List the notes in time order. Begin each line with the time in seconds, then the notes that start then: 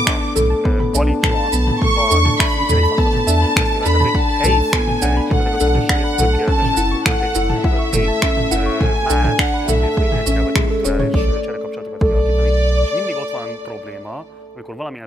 Already playing: A3 B3 D6
0.07 D4, finger snap, kick
0.21 A5
0.35 B1 A3 A4, mid tom, shaker
0.50 A5
0.65 B3 B5, kick
0.79 B5, mid tom
0.94 B1 D4, shaker
1.09 A5
1.23 A3 A4 A5, finger snap, kick, mid tom
1.38 A5
1.52 B1 B3 B5, shaker
1.67 B5, mid tom
1.82 A3 C#6, kick, mid tom
1.96 A5
2.10 E2 D4 A4, shaker
2.25 A5, mid tom
2.39 D4 E5 B5, finger snap, kick
2.54 B5
2.69 E2 A3, mid tom, shaker
2.83 A5
2.98 B3 A4 A5, kick
3.13 A5, mid tom
3.27 E2 D4 E5, shaker
3.42 B5
3.56 A3, finger snap, kick, mid tom
3.71 A5
3.85 E2 D4 A4 B5, shaker
4.00 A5, mid tom
4.15 D4 F#5 A5, kick
4.29 B5
4.44 B1 A3, mid tom, shaker
4.58 A5
4.73 B3 A4 G#5, finger snap, kick
4.88 A5, mid tom
5.02 B1 D4 F#5, shaker
5.17 B5
5.31 A3 F#5, kick, mid tom
5.46 A5
5.60 B1 D4 A4, shaker
5.75 A5, mid tom
5.89 D4 F#5, finger snap, kick
6.04 B5
6.19 B1 A3, mid tom, shaker
6.33 A5
6.47 C#4 A4 A5, kick
6.62 A5, mid tom
6.77 F#1 E4 F#5, shaker
6.91 C#6
7.05 A3 F#5, finger snap, kick, mid tom
7.21 A5
7.35 F#1 E4 A4, shaker
7.49 A5, mid tom
7.64 E4 E5 F#5, kick
7.79 C#6
7.93 F#1 A3, mid tom, shaker
8.08 A5
8.22 C#4 A4, finger snap, kick
8.37 A5, mid tom
8.51 F#1 E4 F#5, shaker
8.66 C#6
8.81 A3 G#5, kick, mid tom
8.95 A5
9.10 B1 D4 A4, shaker
9.24 A5, mid tom
9.39 D4 F#5, finger snap, kick
9.54 B5
9.68 B1 A3 E5, mid tom, shaker
9.83 A5
9.97 A3 G#4, kick
10.12 G#5, mid tom
10.26 A1 C#4, shaker
10.41 E5
10.55 G#3 G#4, finger snap, kick, mid tom
10.70 A4
10.85 E1 C#4 C#5, shaker
10.99 C#5, mid tom
11.14 B1 A3 A4 D5, kick
12.01 B1 A3 A4 D5, kick